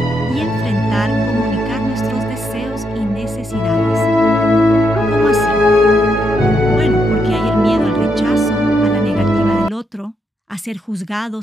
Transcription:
Already playing: double bass section E1, cello section E2, harp E3 B3 D4 F4 G#4, viola section G#3 D4, violin section F4 B4 B5
0.36 double bass section A1, harp A2, cello section A2, viola section A3 C#4, violin section E4 C#5 A5
0.91 harp C#4
1.45 harp A4
1.97 harp E5
2.49 harp C#5
3.02 harp A4
3.51 double bass section A1, cello section A2, harp A2, viola section A3 E4, clarinet E4, french horn section E4, oboe E5, violin section E5, flute E5
3.76 viola section C#4 A4, violin section C#5
4.00 viola section A3 E4, harp C#4, violin section E5
4.24 viola section C#4 A4, violin section C#5
4.48 viola section A3 E4, harp C#5, violin section E5
4.72 viola section C#4 A4, violin section C#5
4.96 viola section A3 E4, french horn section G#4, clarinet G#4, harp E5, violin section E5 G#5, oboe G#5, flute G#5
5.19 viola section C#4 A4, violin section C#5
5.42 viola section A3 E4, harp C#5, violin section E5
5.66 viola section C#4 A4, violin section C#5
5.90 viola section A3 E4, harp E4, violin section E5
6.14 viola section C#4 A4, violin section C#5
6.38 timpani A2, harp A2, viola section A3 F#4, french horn section F#4, clarinet F#4, violin section B4 F#5, oboe F#5, flute F#5
6.61 viola section B3 A4, violin section D5
6.85 viola section A3 F#4, harp D4, violin section B4
7.07 viola section B3 A4, violin section D5
7.30 viola section A3 F#4, french horn section E4, clarinet E4, violin section B4 E5, harp B4, oboe E5, flute E5
7.53 viola section B3 A4, violin section D5
7.76 viola section A3 F#4, clarinet D4, french horn section D4, violin section B4 D5, oboe D5, flute D5, harp F#5
7.99 viola section B3 A4, violin section D5
8.22 viola section A3 F#4, violin section B4, harp D5
8.45 viola section B3 A4, violin section D5
8.68 viola section A3 F#4, harp B4, violin section B4
8.90 viola section B3 A4, violin section D5
9.14 double bass section G#1, cello section G#2, harp G#2, viola section G#3 E4, french horn section E4, clarinet E4, oboe E5, flute E5, violin section E5
9.37 viola section B3 D4, violin section D5
9.61 viola section G#3 E4, harp D4, violin section E5

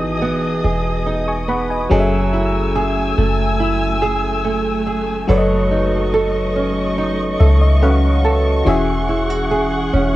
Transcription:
Already playing: fm electric piano E3 B3 F#4 G#4 D#5 E5 A5, nylon-string guitar E3 B3 D#4, string section G#4 D#5 D#6
0.01 808-style bass G#1
0.22 nylon-string guitar B3
0.32 808-style bass E1
0.64 808-style bass E1, nylon-string guitar G#4
1.06 nylon-string guitar D#4
1.28 fm electric piano G#5 C#6
1.48 nylon-string guitar B3, fm electric piano F#5 B5
1.70 fm electric piano D#5 G#5
1.90 808-style bass F#1, fm electric piano F#3 C#4 G#4 A4 D#5, nylon-string guitar F#3 G#4, string section A3 G#5 E6
2.00 fm electric piano E5
2.33 nylon-string guitar E4
2.75 nylon-string guitar G#4
3.18 808-style bass F#1, nylon-string guitar A3
3.60 nylon-string guitar E4
4.02 nylon-string guitar G#4
4.44 nylon-string guitar A3
4.87 nylon-string guitar G#4
5.27 808-style bass F#1, fm electric piano F#3 F#4 A4 B4 C#5 D5, nylon-string guitar F#3 A4, string section D#5 C#6
5.38 fm electric piano D#5
5.71 nylon-string guitar D#4
6.14 nylon-string guitar A4
6.56 nylon-string guitar C#4
6.98 nylon-string guitar D#4
7.40 808-style bass C#2, nylon-string guitar A4, fm electric piano E5
7.61 fm electric piano D#5
7.82 fm electric piano F#3 F#4 A4 B4 C#5 F5 F#5, nylon-string guitar C#4
7.90 fm electric piano F#5
8.24 nylon-string guitar A4, fm electric piano A5
8.65 808-style bass E1, fm electric piano E3 C#4 F#4 G#4 E5, nylon-string guitar E3 G#4, string section G#4 F#5
9.09 nylon-string guitar E4
9.30 nylon-string guitar F#4
9.51 nylon-string guitar G#4
9.93 808-style bass E1, nylon-string guitar C#4

